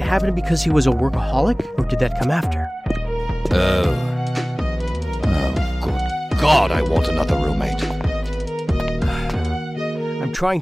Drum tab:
HH |------------------------------------------------|------------------------------------------------|x--------x-----------x--------------x-x-x-x--x--|x--------x-----------x--x-----x--x-----------x--|
CP |------------------------------------------------|------------------------------------------------|------------------------x-----------------------|------------------------------------x-----------|
SD |------------------------------------------------|------------------------------------------------|------------------------o-----------------------|------------------------------------o-----------|
BD |------------------------------------------------|------------------------------------------------|o--------o--------------------o-----------------|o--------o--------------------o-----------o-----|

HH |x--------x-----------x--------------x-x-x-x--x--|x--------x-----------x--------------------------|
CP |------------------------x-----------------------|------------------------------------------------|
SD |------------------------o-----------------------|------------------------------------------------|
BD |o--------o--------------------o-----------------|o--------o--------------------------------------|